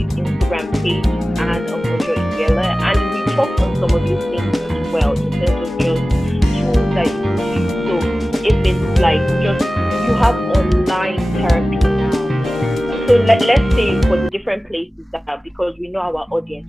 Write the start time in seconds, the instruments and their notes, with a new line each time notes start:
Already playing: grand piano G#3 A#3 D#4 G4
0.08 slap bass G1, muted clean electric guitar stroke, closed hi-hat
0.25 clean electric guitar G#3 D#4 G4 A#4, closed hi-hat
0.40 clean electric guitar G#3 D#4 G4 C5, grand piano G#3 A#3 D#4 G4, kick, closed hi-hat
0.58 muted clean electric guitar stroke, snare, closed hi-hat
0.72 slap bass G#1, muted clean electric guitar stroke, snare
0.90 clean electric guitar G#3 D#4 G4 A#4, closed hi-hat
1.03 slap bass A#1, grand piano G#3 C4 D#4 F4, clean electric guitar G#3 D#4 F4 A#4, kick, closed hi-hat
1.21 muted clean electric guitar stroke, closed hi-hat
1.36 clean electric guitar G#3 D#4 F4 A#4, alto saxophone A#4, closed hi-hat
1.53 muted clean electric guitar stroke, closed hi-hat
1.68 muted clean electric guitar stroke, closed hi-hat
1.84 slap bass A#2, clean electric guitar G#3 D#4 F4 A#4, closed hi-hat
2.00 alto saxophone D5, muted clean electric guitar stroke, snare
2.16 slap bass F2, clean electric guitar G#3 D#4 F4 A#4, closed hi-hat
2.30 clean electric guitar G#3 D#4 F4 A#4, open hi-hat
2.48 slap bass C2, muted clean electric guitar stroke, kick, closed hi-hat
2.63 slap bass A#1, alto saxophone D#5, muted clean electric guitar stroke, closed hi-hat
2.79 clean electric guitar G#3 D#4 F4 A#4, closed hi-hat
2.93 grand piano G#3 C4 D#4 G4, clean electric guitar G#3 D#4 F4 C5, alto saxophone D#5, kick, closed hi-hat
3.11 muted clean electric guitar stroke, snare, closed hi-hat
3.26 slap bass A#2, muted clean electric guitar stroke, snare
3.42 clean electric guitar G#3 D#4 F4 A#4, closed hi-hat
3.57 slap bass A#1, clean electric guitar G#3 D#4 F4 A#4, alto saxophone B4, kick, snare, closed hi-hat
3.73 slap bass F1, muted clean electric guitar stroke, closed hi-hat
3.87 slap bass G1, grand piano G#3 B3 D4 F4, clean electric guitar G#3 D4 F4 B4, kick, closed hi-hat
4.06 muted clean electric guitar stroke, closed hi-hat
4.20 muted clean electric guitar stroke, closed hi-hat
4.38 slap bass G2, clean electric guitar G#3 D4 F4 B4, closed hi-hat
4.53 muted clean electric guitar stroke, snare
4.69 slap bass D#2, clean electric guitar G#3 D4 F4 B4, closed hi-hat
4.84 clean electric guitar G#3 D4 F4 B4, open hi-hat
5.01 slap bass D2, muted clean electric guitar stroke, kick, closed hi-hat
5.15 slap bass G1, muted clean electric guitar stroke, closed hi-hat
5.32 clean electric guitar G#3 D4 F4 B4, closed hi-hat
5.47 clean electric guitar G#3 D4 F4 D5, grand piano G#3 B3 D4 G#4, kick, closed hi-hat
5.64 muted clean electric guitar stroke, snare, closed hi-hat
5.79 slap bass F1, muted clean electric guitar stroke, snare
5.96 clean electric guitar G#3 D4 F4 B4, closed hi-hat
6.10 slap bass F1, clean electric guitar G#3 D4 F4 B4, kick, open hi-hat
6.28 muted clean electric guitar stroke, closed hi-hat
6.41 slap bass G1, string machine D3 A#3 F4 G4, grand piano G3 A#3 D4 F4, clean electric guitar G3 D4 F4 A#4, kick, crash
6.59 muted clean electric guitar stroke
6.74 slap bass G1, alto saxophone G4, muted clean electric guitar stroke, kick, closed hi-hat
6.91 clean electric guitar G3 D4 F4 A#4
7.05 muted slap bass stroke, snare, closed hi-hat
7.23 slap bass G2, clean electric guitar G3 D4 F4 A#4
7.36 grand piano G3 A#3 D4 F4, clean electric guitar G3 D4 F4 A#4, alto saxophone A#4, open hi-hat
7.55 slap bass F2, muted clean electric guitar stroke
7.69 muted clean electric guitar stroke, closed hi-hat
7.86 clean electric guitar G3 D4 F4 A#4
8.01 slap bass D2, clean electric guitar G3 D4 F4 C5, closed hi-hat
8.19 muted clean electric guitar stroke, snare
8.32 alto saxophone A#4, muted clean electric guitar stroke, snare, closed hi-hat
8.50 slap bass G1, clean electric guitar G3 D4 F4 A#4, kick
8.64 slap bass F1, clean electric guitar G3 D4 F4 A#4, kick, snare, open hi-hat
8.81 slap bass G1, grand piano G3 A#3 D4 F4, muted clean electric guitar stroke
8.96 slap bass F1, string machine D#3 G#3, clean electric guitar G#3 D#4 G4 C5, grand piano G#3 C4 D#4 G4, alto saxophone C5, kick, closed hi-hat
9.13 muted clean electric guitar stroke
9.28 slap bass F1, muted clean electric guitar stroke, closed hi-hat
9.45 clean electric guitar G#3 D#4 G4 C5
9.59 alto saxophone D#5, muted clean electric guitar stroke, muted slap bass stroke, snare, closed hi-hat
9.76 slap bass F2, clean electric guitar G#3 D#4 G4 C5
9.89 clean electric guitar G#3 D#4 G4 C5, grand piano G#3 C4 D#4 F4, open hi-hat
10.07 slap bass C2, muted clean electric guitar stroke
10.23 kick, closed hi-hat
10.39 muted clean electric guitar stroke
10.54 slap bass D#2, clean electric guitar G#3 D#4 G4 D5, kick, closed hi-hat
10.71 muted clean electric guitar stroke, kick
10.85 muted clean electric guitar stroke, snare, closed hi-hat
11.03 clean electric guitar G#3 D#4 G4 C5
11.16 slap bass A#1, clean electric guitar G#3 D#4 G4 C5, snare, open hi-hat
11.34 grand piano G#3 C4 D#4 G4, muted clean electric guitar stroke
11.48 slap bass C2, clean electric guitar A#3 D#4 G4 C5, grand piano A#3 D4 D#4 G4, string machine A#3 C4, kick, closed hi-hat
11.66 muted clean electric guitar stroke
11.81 slap bass C2, alto saxophone G4, muted clean electric guitar stroke, kick, closed hi-hat
11.98 clean electric guitar A#3 D#4 G4 C5
12.12 muted clean electric guitar stroke, muted slap bass stroke, snare, closed hi-hat
12.30 slap bass C3, clean electric guitar A#3 D#4 G4 C5
12.44 grand piano A#3 D4 D#4 G4, clean electric guitar A#3 D#4 G4 C5, alto saxophone A#4, open hi-hat
12.62 slap bass A#2, muted clean electric guitar stroke
12.76 muted clean electric guitar stroke, closed hi-hat
12.92 clean electric guitar A#3 D#4 G4 C5
13.07 slap bass G2, clean electric guitar A#3 D#4 G4 D5, closed hi-hat
13.24 muted clean electric guitar stroke, snare
13.38 alto saxophone A#4, muted clean electric guitar stroke, snare, closed hi-hat
13.55 slap bass C2, clean electric guitar A#3 D#4 G4 C5, kick
13.70 slap bass A#1, clean electric guitar A#3 D#4 G4 C5, kick, open hi-hat
13.88 slap bass C2, grand piano A#3 D4 D#4 G4, muted clean electric guitar stroke
14.02 slap bass D2, string machine D3 D#4 F#4, grand piano A3 C4 D#4 F#4, clean electric guitar A3 D#4 F#4 C5, alto saxophone C5, kick, closed hi-hat
14.19 muted clean electric guitar stroke